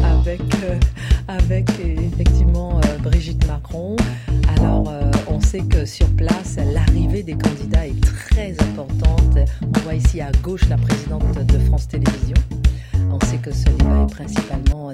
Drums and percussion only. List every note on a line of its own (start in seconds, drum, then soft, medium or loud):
0.24 closed hi-hat medium
0.53 snare loud
0.53 clap medium
0.53 closed hi-hat medium
0.82 kick loud
0.82 closed hi-hat medium
1.11 kick loud
1.11 closed hi-hat medium
1.39 kick medium
1.39 closed hi-hat medium
1.68 snare loud
1.68 clap medium
1.68 closed hi-hat loud
1.97 open hi-hat medium
2.26 kick loud
2.26 closed hi-hat medium
2.55 closed hi-hat medium
2.83 snare loud
2.83 clap medium
2.83 closed hi-hat medium
3.13 kick loud
3.13 closed hi-hat medium
3.28 closed hi-hat soft
3.41 kick loud
3.41 closed hi-hat medium
3.71 closed hi-hat medium
3.99 snare loud
3.99 clap medium
3.99 closed hi-hat loud
4.28 open hi-hat medium
4.43 kick medium
4.57 kick loud
4.57 closed hi-hat loud
4.85 closed hi-hat medium
5.14 snare loud
5.14 clap medium
5.14 closed hi-hat medium
5.43 kick loud
5.43 closed hi-hat medium
5.59 closed hi-hat soft
5.72 kick medium
5.72 closed hi-hat medium
5.87 closed hi-hat medium
6.01 kick medium
6.01 closed hi-hat medium
6.29 snare loud
6.29 clap medium
6.29 closed hi-hat loud
6.59 open hi-hat medium
6.88 kick loud
6.88 closed hi-hat medium
7.16 closed hi-hat medium
7.45 snare loud
7.45 clap medium
7.45 closed hi-hat medium
7.74 kick loud
7.74 open hi-hat medium
8.02 kick loud
8.02 closed hi-hat medium
8.18 closed hi-hat medium
8.31 kick medium
8.31 closed hi-hat medium
8.60 snare loud
8.60 clap medium
8.60 closed hi-hat loud
8.89 open hi-hat medium
9.05 kick medium
9.18 kick loud
9.18 closed hi-hat loud
9.47 closed hi-hat medium
9.76 snare loud
9.76 clap medium
9.76 closed hi-hat medium
10.05 kick loud
10.05 closed hi-hat medium
10.20 closed hi-hat soft
10.33 kick medium
10.33 closed hi-hat medium
10.49 closed hi-hat medium
10.62 kick medium
10.62 closed hi-hat medium
10.91 snare loud
10.91 clap medium
10.91 closed hi-hat loud
11.20 open hi-hat medium
11.49 kick loud
11.49 closed hi-hat medium
11.78 closed hi-hat medium
12.07 snare loud
12.07 clap medium
12.07 closed hi-hat medium
12.36 kick loud
12.36 closed hi-hat medium
12.51 closed hi-hat medium
12.64 kick loud
12.64 closed hi-hat medium
12.94 closed hi-hat medium
13.22 snare loud
13.22 clap medium
13.22 closed hi-hat loud
13.51 open hi-hat medium
13.66 kick medium
13.80 kick loud
13.80 closed hi-hat loud
14.08 closed hi-hat medium
14.37 snare loud
14.37 clap medium
14.37 closed hi-hat medium
14.66 kick loud
14.66 closed hi-hat medium